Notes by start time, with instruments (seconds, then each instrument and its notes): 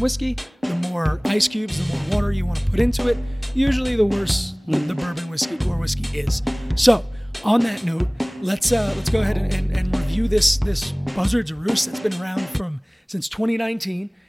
Already playing: upright bass F#1
0.38 closed hi-hat
0.63 snare
0.83 closed hi-hat
1.06 kick
1.25 snare, closed hi-hat
1.68 upright bass F#1, open hi-hat
1.93 snare
2.12 upright bass F#1, kick, closed hi-hat
2.55 closed hi-hat
2.79 kick
2.99 snare, closed hi-hat
3.42 closed hi-hat
3.67 kick
3.85 upright bass A1, closed hi-hat
4.10 snare
4.30 upright bass F#2, kick, closed hi-hat
4.73 snare, closed hi-hat
4.98 snare
5.17 closed hi-hat
5.41 snare
5.60 upright bass F#1, kick, closed hi-hat
6.04 closed hi-hat
6.27 kick
6.47 snare, closed hi-hat
6.71 kick
6.90 closed hi-hat
7.34 closed hi-hat
7.59 snare
7.77 closed hi-hat
8.00 kick
8.20 snare, closed hi-hat
8.63 upright bass F#1, open hi-hat
8.88 snare
9.07 upright bass F#1, kick, closed hi-hat
9.51 closed hi-hat
9.75 kick
9.93 snare, closed hi-hat
10.37 closed hi-hat
10.62 kick
10.82 upright bass F#1, closed hi-hat
11.07 snare
11.24 kick, closed hi-hat
11.68 snare, closed hi-hat
11.93 snare
12.11 closed hi-hat
12.37 snare
12.55 upright bass F#1, kick, closed hi-hat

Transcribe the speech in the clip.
whiskey, the more ice cubes, the more water you want to put into it, usually the worse the, the bourbon whiskey or whiskey is. So, on that note, let's uh, let's go ahead and, and, and review this this Buzzard's Roost that's been around from since 2019.